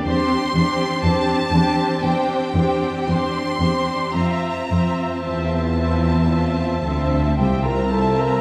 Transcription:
<<
  \new Staff \with { instrumentName = "Flute section" } { \time 4/4 \key f \major \tempo 4 = 56 r1 | r2. g''16 bes''16 a''16 bes''16 | }
  \new Staff \with { instrumentName = "Violin section" } { \time 4/4 \key f \major c'''4 a''4 g''4 c'''4 | bes''4 a''2 g''16 bes''16 a''16 bes''16 | }
  \new Staff \with { instrumentName = "Clarinet" } { \time 4/4 \key f \major r1 | r2. g'16 bes'16 a'16 bes'16 | }
  \new Staff \with { instrumentName = "Violin section" } { \time 4/4 \key f \major <g' c''>8 <g' c''>8 <g' c''>8 <g' c''>8 <g' c''>8 <g' c''>8 <g' c''>8 <g' c''>8 | <f' c''>8 <f' c''>8 <f' c''>8 <f' c''>8 <f' c''>8 <f' c''>8 <f' c''>8 <f' c''>8 | }
  \new Staff \with { instrumentName = "Viola section" } { \time 4/4 \key f \major <c' d'>8 <c' d'>8 <c' d'>8 <c' d'>8 <c' d'>8 <c' d'>8 <c' d'>8 <c' d'>8 | <c' e''>8 <c' e''>8 <c' e''>8 <c' e''>8 <c' e''>8 <c' e''>8 <c' e''>8 <c' e''>8 | }
  \new Staff \with { instrumentName = "Cello section" } { \clef bass \time 4/4 \key f \major e,8 e,8 e,8 e,8 e,8 e,8 e,8 e,8 | f,8 f,8 e,4. d,8 c,4 | }
>>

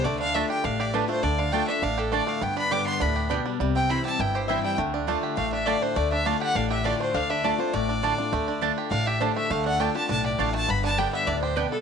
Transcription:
<<
  \new Staff \with { instrumentName = "Fiddle" } { \time 4/4 \key d \dorian \tempo 4 = 203 d''8 f''8 e''8 g''8 f''8 d''8 b'8 c''8 | d''8 f''8 g''8 e''8 f''8 a'8 d''8 f''8 | g''8 b''8 d'''8 c'''8 b''4 r4 | r8 g''8 b''8 a''8 g''8 c''8 e''8 g''8 |
r2 f''8 e''8 d''8 c''8 | d''8 e''8 f''8 fis''8 f''8 e''8 d''8 c''8 | f''8 e''8 d''8 c''8 d''2~ | d''4 r4 f''8 e''8 c''8 e''8 |
f''8 fis''8 g''8 a''8 a''8 d''8 f''8 a''8 | b''8 a''8 g''8 e''8 d''8 c''8 b'8 a'8 | }
  \new Staff \with { instrumentName = "Resonator guitar played with a steel bar" } { \time 4/4 \key d \dorian r1 | r1 | r1 | r2 g''8 c''8 e''8 g''8 |
r2 f''8 e''8 d''8 c''8 | d''8 e''8 f''8 fis''8 f''8 e''8 d''8 c''8 | f''8 e''8 d''8 c''8 d''2~ | d''4 r4 f''8 e''8 c''8 e''8 |
f''8 fis''8 g''8 a''8 a''8 r8 f''8 a''8 | b''8 a''8 g''8 e''8 d''8 c''8 b'8 a'8 | }
  \new Staff \with { instrumentName = "Mandolin" } { \time 4/4 \key d \dorian r4 <a f' d'' a''>8 r4. <a f' d'' a''>8 r8 | r4 <a f' d'' a''>8 r4. <a f' d'' a''>8 r8 | r4 <b g' d'' g''>8 r4. <b g' d'' g''>8 r8 | r4 <c' e' c'' g''>8 r4. <c' e' c'' g''>8 r8 |
r4 <a f' d'' a''>8 r4. <a f' d'' a''>8 r8 | r4 <a f' d'' a''>8 r4. <a f' d'' a''>8 r8 | r4 <a f' d'' a''>8 r4. <a f' d'' a''>8 r8 | r4 <a f' d'' a''>8 r4. <a f' d'' a''>8 r8 |
r4 <a f' d'' a''>8 r4. <a f' d'' a''>8 r8 | r4 <b g' d'' g''>8 r4. <b g' d'' g''>8 r8 | }
  \new Staff \with { instrumentName = "Five-string banjo" } { \time 4/4 \key d \dorian a8 d'8 d'8 g'8 d'8 g'8 d'8 a8 | d'8 d'8 a8 d'8 d'8 g'8 d'8 a8 | b8 d'8 g8 b8 d'8 g'8 d'8 g8 | g8 c'8 e'8 g'8 e'8 g'8 e'8 g8 |
a8 d'8 a8 g'8 a8 d'8 g'8 d'8 | a8 d'8 d'8 g'8 d'8 g'8 d'8 a8 | d'8 d'8 a8 d'8 a8 d'8 d'8 d'8 | a8 d'8 d'8 g'8 d'8 g'8 d'8 a8 |
a8 d'8 d'8 g'8 d'8 g'8 d'8 a8 | b8 d'8 g8 b8 d'8 g'8 d'8 g8 | }
  \new Staff \with { instrumentName = "Steel-string acoustic guitar" } { \time 4/4 \key d \dorian << { r4 <d a d' f'>4 r4 <d a d' f'>8 <d' f'>8 | r4 <d a d' f'>4 r4 <d a d' f'>4 | r4 <d g b g'>4 r2 | r4 <e g c' e'>4 r4 <e g c' e'>4 |
r4 <d a d' f'>4 r4 <d a d' f'>4 | r4 <d a d' f'>4 r4 <d a d' f'>4 | r4 <d a d' f'>8 <d' f'>8 r4 <d a d' f'>8 <d' f'>8 | r4 <d a d' f'>4 r4 <d a d' f'>4 |
r4 <d a d' f'>8 <d' f'>8 r4 <d a d' f'>4 | r4 <d g b g'>4 r2 | } \\ { d2 a,2 | d2 a,2 | g,2 a,4 b,4 | c2 g,2 |
d2 a,2 | d2 a,2 | d2 a,2 | d2 a,2 |
d2 a,2 | g,2 a,4 b,4 | } >> }
  \new Staff \with { instrumentName = "Upright bass" } { \clef bass \time 4/4 \key d \dorian d,2 a,,2 | d,2 a,,2 | g,,2 d,2 | c,2 g,,2 |
d,2 a,,2 | d,2 a,,2 | d,2 a,,2 | d,2 a,,2 |
d,2 b,,4 a,,4 | g,,2 d,2 | }
>>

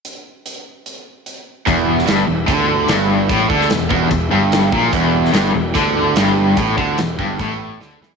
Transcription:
<<
  \new Staff \with { instrumentName = "Tonewheel organ" } { \time 4/4 \key e \minor \tempo 4 = 147 r1 | <b e' g' e''>1~ | <b e' g' e''>1 | <b e' g'>1~ |
<b e' g'>1 | }
  \new Staff \with { instrumentName = "Overdriven electric guitar" } { \clef bass \time 4/4 \key e \minor r1 | e,4 g,8 e,8 d4 g,4 | a,8 d8 e,8 e,8 e,8 g,4 ais,8 | e,4 g,8 e,8 d4 g,4 |
a,8 d8 e,8 g,8 a,4 d8 e8 | }
  \new Staff \with { instrumentName = "Overdriven electric guitar" } { \clef bass \time 4/4 \key e \minor r1 | e,4 g,8 e,8 d4 g,4 | a,8 d8 e,8 e,8 e,8 g,4 ais,8 | e,4 g,8 e,8 d4 g,4 |
a,8 d8 e,8 g,8 a,4 d8 e8 | }
  \new Staff \with { instrumentName = "Fingered electric bass" } { \clef bass \time 4/4 \key e \minor r1 | e,,4 g,,8 e,,8 d,4 g,,4 | a,,8 d,8 e,,8 e,,8 e,,8 g,,4 ais,,8 | e,,4 g,,8 e,,8 d,4 g,,4 |
a,,8 d,8 e,,8 g,,8 a,,4 d,8 e,8 | }
  \new DrumStaff \with { instrumentName = "Drums" } \drummode { \time 4/4 hh4 hh4 hh4 hh4 | <hh bd>8. sn16 <hh sn>4 <hh bd>4 <hh sn>4 | <hh bd>8 bd16 sn16 <hh sn>8 bd8 <hh bd>4 <hh sn>8 bd8 | <hh bd>8. sn16 <hh sn>4 <hh bd>4 <hh sn>4 |
<hh bd>8 bd8 <hh sn>8 bd8 <hh bd>4 sn8 sn16 sn16 | }
>>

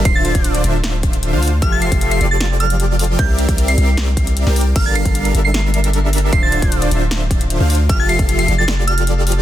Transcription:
<<
  \new Staff \with { instrumentName = "Synth bell" } { \time 4/4 \key d \minor \tempo 4 = 153 c''''16 a'''8. r2. | f'''16 a'''16 c''''8. c''''8 a'''8. f'''8 r4 | g'''8 r8. c''''8. r2 | f'''16 a'''16 c''''8. r8 c''''8 r4. r16 |
c''''16 a'''8. r2. | f'''16 a'''16 c''''8. c''''8 a'''8. f'''8 r4 | }
  \new Staff \with { instrumentName = "Supersaw synth" } { \time 4/4 \key d \minor <d d' f' c'' e''>8. <d d' f' c'' d''>8. <d d' f' c'' e''>4.~ <d d' f' c'' e''>16 <d d' f' c'' f''>8 r16 | <f f' g' a' e''>8. <f f' g' a' e''>8. <f f' g' a' d''>2~ <f f' g' a' d''>8 | <c' g' bes' d'' e''>8. <c' g' bes' d'' e''>8. <c' g' bes' d'' e''>4.~ <c' g' bes' d'' e''>16 <c' g' bes' d'' g''>8 r16 | <g d' a' bes' f''>8. <g d' a' bes' f''>8. <g d' a' bes' e''>2~ <g d' a' bes' e''>8 |
<d d' f' c'' e''>8. <d d' f' c'' d''>8. <d d' f' c'' e''>4.~ <d d' f' c'' e''>16 <d d' f' c'' f''>8 r16 | <f f' g' a' e''>8. <f f' g' a' e''>8. <f f' g' a' d''>2~ <f f' g' a' d''>8 | }
  \new Staff \with { instrumentName = "808-style bass" } { \clef bass \time 4/4 \key d \minor r8. d,,8. d,,4.~ d,,16 d,8. | f,,8. f,,8. f,,2~ f,,8 | c,8. c,8. c,4.~ c,16 c,8. | r8. g,,8. g,,2~ g,,8 |
r8. d,,8. d,,4.~ d,,16 d,8. | f,,8. f,,8. f,,2~ f,,8 | }
  \new DrumStaff \with { instrumentName = "Drums" } \drummode { \time 4/4 <hh bd>8 hh16 <hh bd>16 hh16 hh16 hh8 <hh sn>8 <hh bd>16 hh16 hh8 hho32 hh16. | <hh bd>8 hh16 <hh bd>16 hh16 hh16 hh8 <hh sn>8 hh16 hh16 hh8 hho32 hh16. | <hh bd>8 hh16 <hh bd>16 hh16 hh16 hh8 <hh sn>8 <hh bd>16 hh16 hh16 sn16 hho32 hh16. | <cymc hh bd>8 hh16 <hh bd>16 hh16 hh16 hh8 <hh sn>8 hh16 hh16 hh8 hho32 hh16. |
<hh bd>8 hh16 <hh bd>16 hh16 hh16 hh8 <hh sn>8 <hh bd>16 hh16 hh8 hho32 hh16. | <hh bd>8 hh16 <hh bd>16 hh16 hh16 hh8 <hh sn>8 hh16 hh16 hh8 hho32 hh16. | }
>>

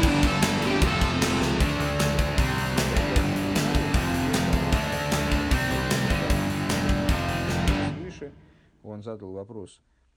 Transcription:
<<
  \new Staff \with { instrumentName = "Lead electric guitar" } { \time 4/4 \key d \mixolydian \tempo 4 = 153 d'8 a'4 g'8 a'4. r8 | r1 | r1 | r1 |
r1 | r1 | }
  \new Staff \with { instrumentName = "Overdriven electric guitar" } { \clef bass \time 4/4 \key d \mixolydian <g, d g b d'>8 <g, d g b d'>8 <g, d g b d'>8 <g, d g b d'>8 <f, c f a c'>8 <f, c f a c'>8 <f, c f a c'>8 <f, c f a c'>8 | r1 | r1 | r1 |
r1 | r1 | }
  \new Staff \with { instrumentName = "Overdriven electric guitar" } { \clef bass \time 4/4 \key d \mixolydian <g, d g>4. <g, d g>8 <f, c f>2 | <d a d'>2 <c g c'>4. <g, d g>8~ | <g, d g>2 <f, c f>2 | <d a d'>2 <c g c'>4. <g, d g>8~ |
<g, d g>2 <f, c f>4. <g, d g>8 | r1 | }
  \new Staff \with { instrumentName = "Overdriven electric guitar" } { \clef bass \time 4/4 \key d \mixolydian <g, d g>2 <f, c f>2 | <d a d'>4. <d a d'>8 <c g c'>4. <g, d g>8~ | <g, d g>4 <g, d g>4 <f, c f>4. <f, c f>8 | <d a d'>4. <d a d'>8 <c g c'>4. <g, d g>8~ |
<g, d g>4 <g, d g>4 <f, c f>4. <g, d g>8 | r1 | }
  \new Staff \with { instrumentName = "Picked electric bass" } { \clef bass \time 4/4 \key d \mixolydian g,,8 g,,8 g,,4 f,,8 f,,8 f,,8 cis,8 | d,8 d,8 d,4 c,8 c,8 c,8 g,,8 | g,,8 g,,8 g,,4 f,,4 f,,8 cis,8 | d,8 d,8 d,4 c,8 c,8 c,8 g,,8 |
g,,8 g,,8 e,,4 f,,4 f,,8 g,,8 | r1 | }
  \new DrumStaff \with { instrumentName = "Drums" } \drummode { \time 4/4 <cymc bd>8 <cymc bd>8 <cymc sn>8 cymc8 <cymc bd>8 <cymc bd>8 <cymc sn>8 sn8 | <hho bd>8 hho8 <hho sn>8 <hho bd>8 <hho bd>8 hho8 <hho sn>8 <hho bd>8 | <hho bd>8 hho8 <hho sn>8 <hho bd>8 <hho bd>8 hho8 <hho sn>8 <hho bd>8 | <hho bd>8 hho8 <hho sn>8 <hho bd>8 <hho bd>8 hho8 <hho sn>8 <hho bd>8 |
<hho bd>8 hho8 <hho sn>8 <hho bd>8 <hho bd>8 hho8 sn8 <cymc bd>8 | r4 r4 r4 r4 | }
>>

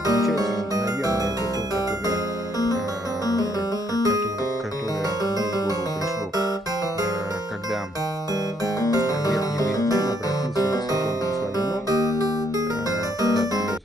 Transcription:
<<
  \new Staff \with { instrumentName = "Harpsichord" } { \time 6/8 \key f \minor \tempo 4. = 61 << { ees''8 des''8 ees''16 f''16 g''16 aes''16 bes''16 aes''16 g''16 f''16 | f''2~ f''8 r8 | ees''4. des''4. | r8 e''8 g''8 f''4. |
g''8 aes''8 g''8 f''4. | d''4. ees''4. | \key ees \major ees''8 g'8 aes'16 bes'16 c''16 d''16 ees''16 d''16 c''16 bes'16 | } \\ { ees'4. e'4. | aes'2~ aes'8 r8 | aes'4. bes'8 c''8 des''8 | c''8 bes'8 c''8 aes'8 bes'8 c''8 |
r2. | r2. | g'4. f'8 bes8 c'8 | } >> }
  \new Staff \with { instrumentName = "Harpsichord" } { \clef bass \time 6/8 \key f \minor << { g4. e8 f8 g8 | aes8. bes16 c'16 des'16 c'16 bes16 aes16 g16 aes16 bes16 | aes8 c8 des16 ees16 f16 g16 aes16 g16 f16 ees16 | e8 g8 f16 e16 f4. |
ees4. f8 g8 aes8 | g8 f8 g8 ees8 f8 g8 | \key ees \major r2. | } \\ { bes,8 aes,8 g,8 c,4. | f,2~ f,8 r8 | r2. | r2. |
r8 g,8 aes,16 bes,16 c16 d16 ees16 d16 c16 bes,16 | b,8 d8 c16 b,16 c4. | ees,4. f,8 g,8 aes,8 | } >> }
>>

